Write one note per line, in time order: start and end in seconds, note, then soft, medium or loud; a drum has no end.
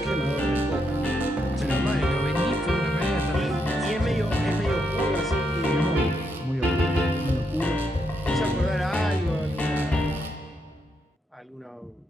0.05 0.32 D2 medium
0.05 0.37 G4 medium
0.05 0.37 A#4 loud
0.05 cowbell medium
0.05 high conga soft
0.05 long guiro medium
0.38 0.65 C2 medium
0.38 0.61 D4 medium
0.38 0.69 D4 medium
0.38 0.61 G4 medium
0.38 0.70 G4 medium
0.38 0.62 A4 medium
0.38 high conga medium
0.38 low timbale medium
0.38 short guiro medium
0.55 short guiro medium
0.71 1.24 F1 medium
0.71 0.80 C4 medium
0.71 0.79 F4 medium
0.71 cowbell loud
0.71 high conga soft
0.71 high timbale medium
0.71 long guiro medium
0.87 1.07 C4 medium
0.87 1.06 F4 medium
0.87 low conga medium
0.87 high timbale medium
1.03 1.27 C4 medium
1.03 1.21 C4 medium
1.03 1.27 F4 medium
1.03 1.19 G4 medium
1.03 1.28 A4 medium
1.03 high conga medium
1.03 high timbale medium
1.03 short guiro medium
1.20 1.58 C4 medium
1.20 1.57 F4 medium
1.20 high timbale medium
1.20 short guiro medium
1.37 1.64 C2 medium
1.37 cowbell medium
1.37 high conga soft
1.37 low timbale loud
1.37 long guiro medium
1.54 low timbale medium
1.69 1.96 C2 medium
1.69 1.93 C4 medium
1.69 1.93 F4 medium
1.69 1.93 G4 medium
1.69 high conga medium
1.69 low conga medium
1.69 low timbale medium
1.69 short guiro medium
1.86 low timbale medium
1.86 short guiro medium
2.01 2.55 G1 medium
2.01 2.33 G4 medium
2.01 2.33 A#4 loud
2.01 bombo low medium
2.01 bombo rim medium
2.01 cowbell loud
2.01 high conga soft
2.01 long guiro medium
2.34 2.59 D4 medium
2.34 2.52 G4 medium
2.34 2.59 G4 medium
2.34 2.59 A#4 medium
2.34 2.51 C5 loud
2.34 bombo rim medium
2.34 high conga medium
2.34 short guiro medium
2.50 2.68 F4 medium
2.50 2.67 A#4 loud
2.50 bombo rim medium
2.50 short guiro medium
2.67 2.95 D2 loud
2.67 2.99 G4 medium
2.67 2.99 A#4 loud
2.67 bombo low medium
2.67 bombo rim medium
2.67 cowbell medium
2.67 high conga soft
2.67 long guiro medium
3.01 3.28 C2 medium
3.01 3.32 D4 medium
3.01 3.24 D4 medium
3.01 3.32 G4 loud
3.01 3.24 G4 medium
3.01 3.25 C5 medium
3.01 bombo rim medium
3.01 high conga medium
3.01 short guiro medium
3.18 bombo rim medium
3.18 short guiro medium
3.34 3.87 D2 medium
3.34 3.49 D4 medium
3.34 3.50 F#4 medium
3.34 bombo low medium
3.34 bombo rim medium
3.34 cowbell loud
3.34 high conga soft
3.34 long guiro medium
3.50 3.57 C4 medium
3.50 3.60 F4 loud
3.50 low conga medium
3.66 4.46 A3 medium
3.66 3.90 D4 medium
3.66 4.46 D4 medium
3.66 3.90 F#4 medium
3.66 3.91 A4 medium
3.66 bombo rim medium
3.66 high conga medium
3.66 short guiro medium
3.83 bombo rim medium
3.83 short guiro medium
3.98 4.26 A1 loud
3.98 bombo low medium
3.98 bombo rim medium
3.98 cowbell medium
3.98 high conga soft
3.98 long guiro medium
4.31 4.59 A1 medium
4.31 4.55 D4 medium
4.31 4.55 F#4 medium
4.31 4.56 A4 loud
4.31 bombo low medium
4.31 bombo rim medium
4.31 high conga medium
4.31 low conga medium
4.31 low timbale medium
4.31 short guiro medium
4.48 bombo rim medium
4.48 short guiro medium
4.65 5.18 G1 medium
4.65 4.97 G4 loud
4.65 4.97 A#4 loud
4.65 bombo low medium
4.65 bombo rim medium
4.65 cowbell loud
4.65 high conga soft
4.65 long guiro medium
4.98 5.22 D4 medium
4.98 5.06 G4 medium
4.98 5.22 G4 medium
4.98 5.22 A#4 medium
4.98 5.08 C5 medium
4.98 bombo rim medium
4.98 high conga medium
4.98 short guiro medium
5.14 5.30 F4 medium
5.14 5.31 A#4 medium
5.14 bombo rim medium
5.14 short guiro medium
5.31 5.57 D2 medium
5.31 5.62 G4 medium
5.31 5.62 A#4 loud
5.31 bombo low medium
5.31 bombo rim medium
5.31 cowbell medium
5.31 high conga soft
5.31 long guiro medium
5.64 5.91 D2 medium
5.64 5.87 D4 medium
5.64 5.94 G4 medium
5.64 5.88 G4 medium
5.64 5.95 A#4 loud
5.64 5.88 A#4 medium
5.64 bombo rim medium
5.64 high conga medium
5.64 low timbale medium
5.64 short guiro medium
5.80 bombo rim medium
5.80 short guiro medium
5.95 6.09 F2 loud
5.95 6.08 C4 medium
5.95 6.04 F4 loud
5.95 6.08 F4 medium
5.95 6.05 A4 medium
5.95 6.08 A4 medium
5.95 bombo low loud
5.95 low conga loud
5.95 high timbale medium
5.95 long guiro loud
6.62 6.75 F2 loud
6.62 6.74 C4 medium
6.62 6.70 F4 loud
6.62 6.74 F4 loud
6.62 6.74 A4 medium
6.62 6.72 A4 loud
6.62 bombo low medium
6.62 low conga loud
6.62 high timbale loud
6.62 long guiro medium
6.78 6.92 F2 medium
6.78 6.90 C4 medium
6.78 6.86 F4 medium
6.78 6.90 F4 medium
6.78 6.90 A4 medium
6.78 6.88 A4 medium
6.78 bombo low loud
6.78 low conga loud
6.78 high timbale loud
6.78 long guiro medium
6.95 7.08 F2 medium
6.95 7.07 C4 loud
6.95 7.04 F4 medium
6.95 7.07 F4 medium
6.95 7.07 A4 medium
6.95 7.05 A4 loud
6.95 bombo low loud
6.95 low conga medium
6.95 high timbale loud
6.95 long guiro medium
7.28 7.55 G1 medium
7.28 bombo low medium
7.28 cowbell loud
7.28 high conga soft
7.28 long guiro medium
7.60 7.88 A#1 medium
7.60 7.85 D4 medium
7.60 7.85 G4 medium
7.60 7.85 A#4 medium
7.60 bombo rim medium
7.60 high conga loud
7.60 short guiro medium
7.78 short guiro medium
7.94 8.20 G1 medium
7.94 bombo low medium
7.94 cowbell medium
7.94 high conga soft
7.94 low conga medium
7.94 long guiro medium
8.09 bombo rim medium
8.26 8.53 G1 medium
8.26 8.50 D4 medium
8.26 8.50 G4 medium
8.26 8.51 A#4 loud
8.26 bombo low medium
8.26 bombo rim medium
8.26 high conga medium
8.26 short guiro medium
8.45 short guiro medium
8.60 8.86 D2 loud
8.60 bombo low medium
8.60 cowbell loud
8.60 high conga soft
8.60 low conga medium
8.60 long guiro medium
8.93 9.19 F#2 medium
8.93 9.16 D4 medium
8.93 9.16 F#4 medium
8.93 9.17 A4 loud
8.93 bombo rim medium
8.93 high conga loud
8.93 short guiro medium
9.11 high conga medium
9.11 short guiro medium
9.25 9.52 D2 medium
9.25 bombo low medium
9.25 cowbell medium
9.25 high conga soft
9.25 low conga medium
9.25 long guiro medium
9.58 9.86 D2 medium
9.58 9.82 D4 medium
9.58 9.82 F#4 medium
9.58 9.82 A4 medium
9.58 bombo rim medium
9.58 high conga medium
9.58 low conga medium
9.58 short guiro medium
9.76 short guiro medium
9.92 10.07 G1 medium
9.92 10.07 D4 medium
9.92 10.07 G4 medium
9.92 10.07 A#4 medium
9.92 bombo low loud
9.92 low conga loud
9.92 low timbale medium
9.92 long guiro medium